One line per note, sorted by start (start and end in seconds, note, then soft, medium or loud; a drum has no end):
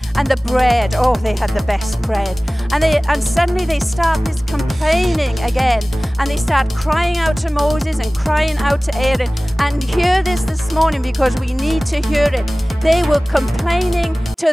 0.04 0.14 A1 loud
0.04 open hi-hat loud
0.15 0.26 A1 medium
0.15 0.24 A2 loud
0.15 closed hi-hat soft
0.26 0.32 A2 medium
0.26 kick loud
0.26 closed hi-hat medium
0.37 closed hi-hat medium
0.48 0.59 A1 loud
0.48 0.58 A3 medium
0.48 open hi-hat loud
0.59 0.70 A1 medium
0.59 0.69 A#2 medium
0.59 closed hi-hat soft
0.70 kick loud
0.70 closed hi-hat medium
0.82 0.91 A2 loud
0.82 closed hi-hat soft
0.92 1.03 A1 loud
0.92 0.99 A2 medium
0.92 open hi-hat loud
1.04 1.14 A1 medium
1.04 closed hi-hat soft
1.15 1.24 A3 medium
1.15 kick loud
1.15 closed hi-hat loud
1.26 1.35 A#2 medium
1.26 closed hi-hat soft
1.37 1.47 A1 loud
1.37 open hi-hat loud
1.48 1.59 A1 medium
1.48 1.58 A2 loud
1.48 closed hi-hat medium
1.59 kick loud
1.59 closed hi-hat medium
1.70 closed hi-hat soft
1.81 1.92 A1 loud
1.81 1.91 A3 medium
1.81 open hi-hat medium
1.93 2.03 A1 medium
1.93 2.02 A#2 medium
1.93 closed hi-hat medium
2.04 kick loud
2.04 closed hi-hat medium
2.15 2.24 A2 loud
2.15 closed hi-hat soft
2.26 2.36 A1 loud
2.26 2.32 A2 medium
2.26 open hi-hat loud
2.37 2.48 A1 medium
2.37 closed hi-hat medium
2.48 2.58 A3 medium
2.48 kick loud
2.48 closed hi-hat loud
2.59 2.69 A#2 medium
2.59 closed hi-hat medium
2.70 2.81 A1 loud
2.70 open hi-hat loud
2.81 2.92 A1 medium
2.81 2.91 A2 loud
2.81 closed hi-hat soft
2.92 2.99 A2 medium
2.92 kick loud
2.92 closed hi-hat medium
3.04 closed hi-hat soft
3.15 3.25 A1 loud
3.15 3.24 A3 medium
3.15 open hi-hat loud
3.26 3.37 A1 medium
3.26 3.35 A#2 medium
3.26 open hi-hat medium
3.37 kick loud
3.37 closed hi-hat medium
3.48 3.58 A2 loud
3.48 closed hi-hat soft
3.59 3.70 A1 loud
3.59 3.66 A2 medium
3.59 open hi-hat loud
3.70 3.81 A1 medium
3.70 closed hi-hat medium
3.81 3.91 A3 medium
3.81 kick loud
3.81 closed hi-hat loud
3.93 4.02 A#2 medium
3.93 closed hi-hat medium
4.03 4.14 A1 loud
4.03 open hi-hat loud
4.15 4.26 A1 medium
4.15 4.21 A2 loud
4.15 closed hi-hat medium
4.26 4.32 A#2 loud
4.26 kick loud
4.26 closed hi-hat loud
4.37 closed hi-hat medium
4.48 4.59 A1 loud
4.48 4.58 A2 medium
4.48 open hi-hat loud
4.59 4.70 A1 medium
4.59 4.66 C3 loud
4.59 closed hi-hat medium
4.70 4.77 A2 medium
4.70 kick loud
4.70 closed hi-hat loud
4.70 crash medium
4.81 closed hi-hat medium
4.92 5.03 A1 loud
4.92 5.02 A3 medium
4.92 open hi-hat loud
5.04 5.14 A1 medium
5.04 5.13 A#2 medium
5.04 closed hi-hat medium
5.15 kick loud
5.15 closed hi-hat loud
5.26 5.35 A2 loud
5.26 closed hi-hat soft
5.37 5.48 A1 loud
5.37 5.43 A2 medium
5.37 open hi-hat loud
5.48 5.59 A1 medium
5.48 closed hi-hat medium
5.59 5.69 A3 medium
5.59 kick loud
5.59 closed hi-hat loud
5.70 5.80 A#2 medium
5.70 closed hi-hat medium
5.81 5.92 A1 medium
5.81 open hi-hat loud
5.93 6.03 A1 medium
5.93 6.02 A2 loud
5.93 closed hi-hat medium
6.04 6.10 A2 medium
6.04 kick loud
6.04 closed hi-hat loud
6.15 closed hi-hat medium
6.26 6.37 A1 loud
6.26 6.36 A3 medium
6.26 open hi-hat loud
6.37 6.48 A1 medium
6.37 6.46 A#2 medium
6.37 closed hi-hat medium
6.48 kick loud
6.48 closed hi-hat medium
6.59 6.69 A2 loud
6.59 closed hi-hat soft
6.70 6.81 A1 medium
6.70 6.77 A2 medium
6.70 open hi-hat loud
6.82 6.92 A1 medium
6.82 closed hi-hat medium
6.92 7.02 A3 medium
6.92 kick loud
6.92 closed hi-hat loud
7.04 7.13 A#2 medium
7.04 closed hi-hat medium
7.15 7.25 A1 loud
7.15 open hi-hat loud
7.26 7.37 A1 medium
7.26 7.35 A2 loud
7.26 closed hi-hat medium
7.37 7.43 A2 medium
7.37 kick loud
7.37 closed hi-hat loud
7.48 closed hi-hat medium
7.59 7.70 A1 loud
7.59 7.69 A3 medium
7.59 open hi-hat loud
7.70 7.81 A1 medium
7.70 7.80 A#2 medium
7.70 closed hi-hat medium
7.81 kick loud
7.81 closed hi-hat loud
7.93 8.02 A2 loud
7.93 closed hi-hat medium
8.04 8.14 A1 medium
8.04 8.10 A2 medium
8.04 open hi-hat loud
8.15 8.26 A1 medium
8.15 closed hi-hat medium
8.26 8.36 A3 medium
8.26 kick loud
8.26 closed hi-hat medium
8.37 8.46 A#2 medium
8.37 closed hi-hat medium
8.48 8.59 A1 loud
8.48 open hi-hat loud
8.59 8.70 A1 medium
8.59 8.69 A2 loud
8.59 closed hi-hat medium
8.70 8.77 A2 medium
8.70 kick loud
8.70 closed hi-hat medium
8.82 closed hi-hat medium
8.92 9.03 A1 loud
8.92 9.02 A3 medium
8.92 open hi-hat loud
9.04 9.14 A1 medium
9.04 9.13 A#2 medium
9.04 closed hi-hat medium
9.15 kick loud
9.15 closed hi-hat loud
9.26 9.35 A2 medium
9.26 closed hi-hat medium
9.37 9.48 A1 loud
9.37 9.43 A2 medium
9.37 open hi-hat loud
9.48 9.59 A1 medium
9.48 closed hi-hat medium
9.59 9.69 A3 medium
9.59 kick loud
9.59 closed hi-hat loud
9.70 9.80 A#2 medium
9.70 closed hi-hat medium
9.81 9.92 A1 loud
9.81 open hi-hat loud
9.93 10.03 A1 medium
9.93 10.02 A2 loud
9.93 closed hi-hat soft
10.03 kick loud
10.03 closed hi-hat medium
10.15 closed hi-hat soft
10.26 10.36 A1 loud
10.26 10.35 A3 medium
10.26 open hi-hat loud
10.37 10.48 A1 medium
10.37 10.46 A#2 medium
10.37 closed hi-hat medium
10.48 kick loud
10.48 closed hi-hat medium
10.59 10.69 A2 loud
10.59 closed hi-hat soft
10.70 10.81 A1 medium
10.70 10.77 A2 medium
10.70 open hi-hat loud
10.81 10.92 A1 medium
10.81 closed hi-hat medium
10.92 11.02 A3 medium
10.92 kick loud
10.92 closed hi-hat medium
11.04 11.13 A#2 medium
11.04 closed hi-hat medium
11.15 11.25 A1 loud
11.15 open hi-hat loud
11.26 11.37 A1 medium
11.26 11.35 A2 loud
11.26 closed hi-hat medium
11.37 11.43 A2 medium
11.37 kick loud
11.37 closed hi-hat medium
11.48 closed hi-hat medium
11.59 11.70 A1 medium
11.59 11.69 A3 medium
11.59 open hi-hat loud
11.70 11.81 A1 medium
11.70 11.80 A#2 medium
11.70 closed hi-hat soft
11.81 11.88 A2 medium
11.81 kick loud
11.81 closed hi-hat medium
11.93 closed hi-hat soft
12.03 12.14 A1 loud
12.03 12.13 A3 medium
12.03 open hi-hat loud
12.15 12.26 A1 medium
12.15 12.24 A#2 medium
12.15 closed hi-hat medium
12.26 12.32 A2 medium
12.26 kick loud
12.26 closed hi-hat medium
12.37 12.46 A2 medium
12.37 closed hi-hat soft
12.48 12.59 A1 medium
12.48 12.54 A2 medium
12.48 open hi-hat loud
12.59 12.70 A1 medium
12.59 closed hi-hat soft
12.70 12.80 A3 medium
12.70 kick loud
12.70 closed hi-hat loud
12.81 12.91 A#2 medium
12.81 closed hi-hat soft
12.92 13.03 A1 loud
12.92 12.99 A2 medium
12.92 open hi-hat loud
13.04 13.14 A1 medium
13.04 13.13 A2 loud
13.04 closed hi-hat soft
13.14 13.21 A2 medium
13.14 kick loud
13.14 closed hi-hat medium
13.26 closed hi-hat medium
13.37 13.48 A1 loud
13.37 13.47 A3 medium
13.37 open hi-hat loud
13.48 13.59 A1 medium
13.48 13.58 A#2 medium
13.48 closed hi-hat medium
13.59 13.66 A2 medium
13.59 kick loud
13.59 closed hi-hat medium
13.70 13.80 A2 loud
13.70 closed hi-hat soft
13.81 13.92 A1 loud
13.81 13.88 A2 medium
13.81 open hi-hat loud
13.93 14.03 A1 medium
13.93 closed hi-hat soft
14.04 14.13 A3 medium
14.04 kick loud
14.04 closed hi-hat medium
14.15 14.24 A#2 medium
14.15 closed hi-hat soft
14.26 14.34 A1 loud
14.26 14.32 A2 medium
14.26 open hi-hat loud